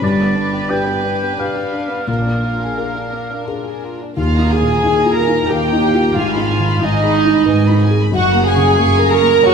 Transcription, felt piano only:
0.02 0.68 G2 soft
0.69 1.34 D4 soft
0.69 1.34 G4 soft
0.69 1.34 B4 soft
1.38 2.04 D4 soft
1.38 2.04 G4 soft
1.38 2.04 B4 soft
2.07 2.76 A#2 soft
2.77 3.44 D4 soft
2.77 3.44 G#4 soft
2.77 3.44 A#4 soft
3.47 4.13 D4 soft
3.47 4.13 G#4 soft
3.47 4.13 A#4 soft
4.17 6.11 D#2 soft
4.39 4.74 D#4 soft
4.62 4.97 A#2 soft
4.84 5.19 D#4 soft
5.05 5.40 F4 soft
5.27 5.63 D#4 soft
5.50 5.85 A#4 soft
5.72 6.07 D#4 soft
5.94 6.16 F4 soft
6.16 8.10 G#2 soft
6.37 6.73 D#4 soft
6.60 6.95 D#3 soft
6.81 7.17 D#4 soft
7.03 7.39 G#4 soft
7.25 7.61 D#4 soft
7.46 7.82 B4 soft
7.69 8.05 D#4 soft
7.91 8.13 G#4 soft
8.11 9.53 F#2 soft
8.34 8.70 A#3 soft
8.56 8.91 C#3 soft
8.78 9.13 A#3 soft
8.99 9.35 A#4 soft
9.21 9.53 A#3 soft
9.43 9.53 C#5 soft

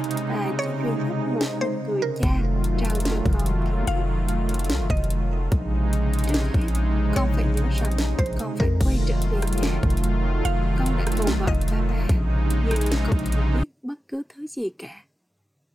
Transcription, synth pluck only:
0.59 1.57 C#5 medium
1.61 2.00 C5 medium
2.02 2.22 A#4 medium
3.88 4.86 F5 loud
4.90 5.10 D#5 medium
7.16 8.15 C#5 medium
8.19 8.57 C5 medium
8.60 8.79 A#4 medium
10.45 11.44 F5 loud
11.48 11.67 D#5 medium

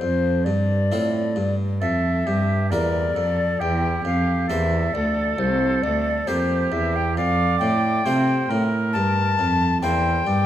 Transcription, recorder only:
0.00 0.46 C5 medium
0.45 1.55 D5 medium
1.81 2.69 E5 medium
2.70 3.62 D5 medium
3.61 4.05 G5 medium
4.06 4.51 F5 medium
4.50 4.95 E5 medium
4.94 5.41 D5 medium
5.39 5.84 C5 medium
5.83 6.29 D5 medium
6.27 6.74 C5 medium
6.72 6.98 E5 medium
6.96 7.16 G5 medium
7.17 7.59 F5 medium
7.59 8.63 G5 medium
8.93 9.78 A5 medium
9.82 10.46 G5 medium

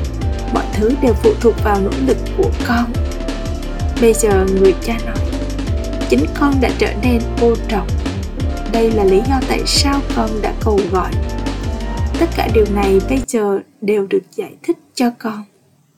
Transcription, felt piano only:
0.00 0.24 C4 loud
0.00 0.24 E4 medium
0.00 0.20 F4 medium
0.00 0.23 A4 medium
0.00 0.24 D5 loud
0.00 0.24 E5 medium
0.18 0.68 A#3 loud
0.18 0.70 F4 medium
0.18 0.71 G4 medium
0.23 0.72 A4 medium
0.23 0.72 D5 loud
0.69 1.53 A#3 medium
0.69 1.55 F4 medium
0.69 1.56 G4 medium
0.74 1.57 A4 medium
0.74 1.58 E5 medium
1.55 2.04 A#3 loud
1.55 2.06 F4 medium
1.55 2.07 G4 medium
1.60 2.08 A4 medium
1.60 2.09 D5 loud
2.06 2.75 A#3 medium
2.06 2.76 F4 medium
2.06 2.76 G4 medium
2.11 2.77 A4 medium
2.11 2.78 D5 medium
2.91 3.41 C4 loud
2.91 3.43 E4 medium
2.91 3.43 F4 medium
2.96 3.44 A4 medium
2.96 3.45 D5 loud
3.42 4.26 C4 medium
3.42 4.28 D4 medium
3.42 4.29 F4 medium
3.47 4.30 A4 medium
3.47 4.30 F5 medium
4.28 4.77 C4 loud
4.28 4.79 E4 medium
4.28 4.80 F4 medium
4.33 4.81 A4 medium
4.33 4.82 D5 loud
4.79 5.20 C4 medium
4.79 5.22 E4 medium
4.79 5.23 F4 medium
4.83 5.24 A4 medium
4.83 5.25 D5 medium
5.22 5.64 C4 loud
5.22 5.64 E4 medium
5.22 5.64 F4 medium
5.27 5.66 A4 medium
5.27 5.67 D5 loud
5.64 6.13 A#3 loud
5.64 6.15 F4 medium
5.64 6.16 G4 medium
5.69 6.17 A4 medium
5.69 6.18 D5 loud
6.15 6.99 A#3 medium
6.15 7.01 F4 medium
6.15 7.02 G4 medium
6.20 7.02 A4 medium
6.20 7.03 E5 medium
7.00 7.50 A#3 loud
7.00 7.52 F4 medium
7.00 7.53 G4 medium
7.05 7.54 A4 medium
7.05 7.54 D5 loud
7.52 8.20 A#3 medium
7.52 8.21 F4 medium
7.52 8.22 G4 medium
7.57 8.23 A4 medium
7.57 8.24 D5 medium
8.37 8.86 C4 loud
8.37 8.88 D4 medium
8.37 8.89 F4 medium
8.42 8.90 A4 medium
8.42 8.91 D5 loud
8.88 9.71 C4 medium
8.88 9.73 E4 medium
8.88 9.74 F4 medium
8.93 9.75 A4 medium
8.93 9.76 E5 medium
9.73 10.22 C4 loud
9.73 10.24 E4 medium
9.73 10.25 F4 medium
9.78 10.26 A4 medium
9.78 10.27 D5 loud
10.24 11.09 C4 medium
10.24 11.10 E4 medium
10.24 11.09 F4 medium
10.29 11.11 A4 medium
10.29 11.12 D5 medium
11.09 11.59 A#3 loud
11.09 11.60 F4 medium
11.09 11.62 G4 medium
11.14 11.63 A4 medium
11.14 11.63 D5 loud
11.60 12.44 A#3 medium
11.60 12.45 F4 medium
11.60 12.47 G4 medium
11.65 12.48 A3 medium
11.65 12.49 E5 medium
12.45 12.95 A#3 loud
12.45 12.97 F4 medium
12.45 12.98 G4 medium
12.50 12.99 A4 medium
12.50 13.00 D5 loud
12.97 13.24 A#3 medium
12.97 13.24 F4 medium
12.97 13.24 G4 medium
13.02 13.24 A4 medium
13.02 13.24 D5 medium

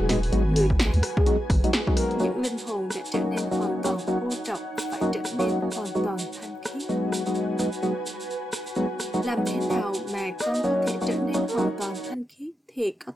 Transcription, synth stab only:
0.09 0.19 F#3 medium
0.09 0.19 G#3 medium
0.09 0.19 B3 medium
0.09 0.19 D#4 medium
0.09 0.19 F#4 medium
0.33 0.43 F#3 medium
0.33 0.43 G#3 medium
0.33 0.43 B3 medium
0.33 0.43 D#4 medium
0.33 0.43 F#4 loud
1.26 1.37 F#3 loud
1.26 1.37 G#3 medium
1.26 1.37 B3 medium
1.26 1.37 D#4 medium
1.26 1.37 F#4 loud
1.64 1.71 F#3 medium
1.64 1.71 G#3 medium
1.64 1.71 B3 medium
1.64 1.71 D#4 medium
1.64 1.71 F#4 loud
1.87 2.18 F#3 medium
1.87 2.18 G#3 medium
1.87 2.18 B3 medium
1.87 2.18 D#4 medium
1.87 2.18 F#4 medium
2.20 2.30 F#3 medium
2.20 2.30 A#3 medium
2.20 2.30 C#4 medium
2.20 2.30 D#4 medium
2.20 2.30 F#4 medium
3.14 3.48 F#3 medium
3.14 3.48 A#3 medium
3.14 3.48 C#4 medium
3.14 3.48 D#4 medium
3.14 3.48 F#4 medium
3.51 3.82 F#3 medium
3.51 3.82 A#3 medium
3.51 3.82 C#4 medium
3.51 3.82 D#4 medium
3.51 3.82 F#4 medium
3.84 3.94 F#3 medium
3.84 3.94 A#3 medium
3.84 3.94 C#4 medium
3.84 3.94 D#4 medium
3.84 3.94 F#4 medium
4.08 4.18 F#3 medium
4.08 4.18 A#3 medium
4.08 4.18 C#4 medium
4.08 4.18 D#4 medium
4.08 4.18 F#4 loud
5.01 5.12 F#3 medium
5.01 5.12 A#3 medium
5.01 5.12 C#4 medium
5.01 5.12 D#4 medium
5.01 5.12 F#4 loud
5.39 5.59 F#3 medium
5.39 5.59 A#3 medium
5.39 5.59 C#4 medium
5.39 5.59 D#4 medium
5.39 5.59 F#4 loud
5.62 5.69 F#3 medium
5.62 5.69 A#3 medium
5.62 5.69 C#4 medium
5.62 5.69 D#4 medium
5.62 5.69 F#4 medium
5.95 6.05 F#3 medium
5.95 6.05 G#3 medium
5.95 6.05 B3 medium
5.95 6.05 D#4 medium
5.95 6.05 F#4 medium
6.89 7.23 F#3 medium
6.89 7.23 G#3 medium
6.89 7.23 B3 medium
6.89 7.23 D#4 medium
6.89 7.23 F#4 medium
7.26 7.57 F#3 medium
7.26 7.57 G#3 medium
7.26 7.57 B3 medium
7.26 7.57 D#4 medium
7.26 7.57 F#4 medium
7.59 7.69 F#3 medium
7.59 7.69 G#3 medium
7.59 7.69 B3 medium
7.59 7.69 D#4 medium
7.59 7.69 F#4 medium
7.83 7.93 F#3 medium
7.83 7.93 G#3 medium
7.83 7.93 B3 medium
7.83 7.93 D#4 medium
7.83 7.93 F#4 loud
8.76 8.87 F#3 medium
8.76 8.87 G#3 medium
8.76 8.87 B3 medium
8.76 8.87 D#4 medium
8.76 8.87 F#4 loud
9.14 9.21 F#3 medium
9.14 9.21 G#3 medium
9.14 9.21 B3 medium
9.14 9.21 D#4 medium
9.14 9.21 F#4 loud
9.37 9.68 F#3 medium
9.37 9.68 G#3 medium
9.37 9.68 B3 medium
9.37 9.68 D#4 medium
9.37 9.68 F#4 medium
9.70 9.80 F#3 medium
9.70 9.80 A#3 medium
9.70 9.80 C#4 medium
9.70 9.80 D#4 medium
9.70 9.80 F#4 medium
10.64 10.98 F#3 medium
10.64 10.98 A#3 medium
10.64 10.98 C#4 medium
10.64 10.98 D#4 medium
10.64 10.98 F#4 medium
11.01 11.32 F#3 medium
11.01 11.32 A#3 medium
11.01 11.32 C#4 medium
11.01 11.32 D#4 medium
11.01 11.32 F#4 medium
11.34 11.44 F#3 medium
11.34 11.44 A#3 medium
11.34 11.44 C#4 medium
11.34 11.44 D#4 medium
11.34 11.44 F#4 medium
11.58 11.68 F#3 medium
11.58 11.68 A#3 medium
11.58 11.68 C#4 medium
11.58 11.68 D#4 medium
11.58 11.68 F#4 loud

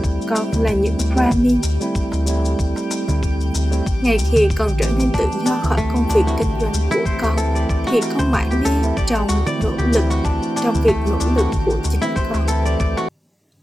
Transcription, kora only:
5.14 5.45 D4 medium
5.46 6.09 D4 medium
5.77 7.77 A3 medium
6.09 7.77 D4 medium
6.27 7.73 F#4 medium
6.91 8.48 E4 medium
7.06 8.18 C5 medium
7.37 8.65 A4 medium
7.55 7.69 D5 medium
7.69 8.80 D5 medium
7.87 8.57 F#4 loud
8.19 9.38 C5 medium
8.51 9.35 G4 medium
8.65 9.97 A4 medium
8.97 9.46 D5 medium
9.29 9.84 F#4 medium
9.46 10.57 D5 medium
9.78 10.16 G4 medium
10.10 11.37 F#4 medium
10.25 10.56 D4 medium
10.56 11.20 D4 medium
10.88 12.88 A3 loud
11.20 12.88 D4 medium
11.38 12.84 F#4 medium
12.02 13.09 E4 medium
12.16 13.09 C5 medium
12.48 13.09 A4 medium
12.65 12.79 D5 medium
12.80 13.09 D5 medium
12.97 13.09 F#4 medium

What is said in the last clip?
con là những Brahmin. Ngay khi con trở nên tự do khỏi công việc kinh doanh của con, thì con mãi mê trong nỗ lực trong việc nỗ lực của chính con.